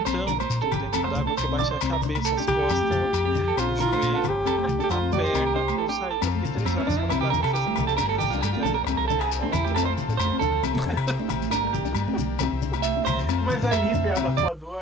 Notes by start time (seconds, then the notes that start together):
0.05 A#1 C4 C5, low agogo, shekere
0.27 D4 A#4, shekere
0.40 C5, high conga, low agogo, shekere
0.50 A#2, shekere
0.62 D4 A4
0.71 G1 G4, low conga, low agogo, shekere
0.93 F1 C4 A4, low conga, low agogo, shekere
1.04 C5, muted nylon-string guitar stroke, high conga
1.15 C2, high conga, shekere
1.27 D4 A4
1.37 B1 C5, low agogo, shekere
1.48 C4
1.59 D4 D5, low conga, shekere
1.71 C5
1.81 C2 C4, low agogo, shekere
1.93 A#4
2.02 D4, muted clean electric guitar stroke, shekere
2.15 high conga, low agogo, shekere
2.25 A4, shekere
2.37 D4 G4
2.47 C2 G4, low conga, low agogo, shekere
2.59 A4
2.69 F2 C4 G4, low conga, low agogo, shekere
2.81 A3, high conga
2.90 F2 F4, high conga, shekere
3.04 D4
3.13 F2 G4, low agogo, shekere
3.25 C4 G4
3.35 D4, low conga, shekere
3.48 A4
3.56 A#1 C4 F4 C5, low agogo, shekere
3.78 D4 F4 A#4, shekere
3.92 C5, high conga, low agogo, shekere
4.02 A#2, shekere
4.13 D4 A4
4.24 G1, muted clean electric guitar stroke, low conga, low agogo, shekere
4.28 G4
4.45 F1 C4 A4, low conga, low agogo, shekere
4.57 A3, muted clean electric guitar stroke, high conga
4.68 C2, high conga, low conga, shekere
4.79 D4 A4, shekere
4.83 G4
4.90 F2 F4 C5, low agogo, shekere
5.01 C4
5.11 A3 G4 D5, low conga, shekere
5.24 C5, shekere
5.33 C2 C4, high conga, low agogo, shekere
5.47 A#4
5.55 D4 C5
5.68 high conga, low agogo, shekere
5.78 A4
5.89 D4 G4
6.11 A4
6.21 F2 C4 F4 A4, low agogo, shekere
6.35 A3
6.45 low conga, shekere
6.55 A2 D4, shekere
6.65 F2 C4, high conga, low agogo, shekere
6.77 C4 C#4, high conga
6.87 F2 D4, low conga, shekere
6.99 E4
7.10 C2 C4 E4 G4, low conga, low agogo, shekere
7.21 C3 G4
7.30 E2 D4 A#4, shekere
7.43 C3 A4, low agogo
7.53 G4, shekere
7.66 G3, high conga
7.76 C2, low conga, low agogo, shekere
7.87 A4, high conga, shekere
7.97 G1 A#3 D4 A#4, low agogo, shekere
8.09 A#3 A4
8.18 G4, low conga, shekere
8.30 C2 D4 F4, shekere
8.41 G2 G4, high conga, low agogo, shekere
8.53 C4 F4, high conga
8.63 A#1 D4 A4, low conga, shekere
8.74 A#4
8.84 C2 C4 E4, muted clean electric guitar stroke, low conga, low agogo, shekere
8.97 C2 A#4
9.08 D4 A4, shekere
9.20 G#4, low agogo
9.32 shekere
9.42 C4 D4, high conga
9.52 E2 E4, low conga, low agogo, shekere
9.64 G4, high conga, shekere
9.75 F2 C4 F4 A4, low agogo, shekere
9.85 A3 C5
9.97 low conga, shekere
10.08 A2 D4, shekere
10.17 F2 C5, high conga, low agogo, shekere
10.32 C4
10.39 D2 D4 A4, low conga, shekere
10.63 C2 C4 E4 G4, low conga, low agogo, shekere
10.75 C3
10.85 E2 D4
10.97 C3, low agogo
11.07 shekere
11.19 D4, high conga
11.29 A1, low conga, low agogo, shekere
11.42 high conga, shekere
11.50 G1 A#3 D4 A#4, low agogo, shekere
11.64 A#3
11.73 G4, low conga, shekere
11.85 C2 D4, shekere
11.94 G2, high conga, low agogo, shekere
12.08 C4, high conga
12.17 B1 D4, low conga, shekere
12.39 C2 C4 E4, low conga, low agogo, shekere
12.52 C2
12.62 D4, shekere
12.73 high conga, low agogo, shekere
12.82 E5, high conga, shekere
12.96 D4, high conga
13.05 C2 C5, low conga, low agogo, shekere
13.18 low conga, shekere
13.28 F2 C4 F4 A4, low agogo, shekere
13.40 A3
13.49 low conga, shekere
13.62 A2 D4, shekere
13.71 F2 E5, high conga, low agogo, shekere
13.84 muted nylon-string guitar stroke, high conga
13.94 F2 D4, low conga, shekere
14.15 C2 C4 E4 G4, low conga, low agogo, shekere
14.28 C3
14.37 E2 D4 D5, shekere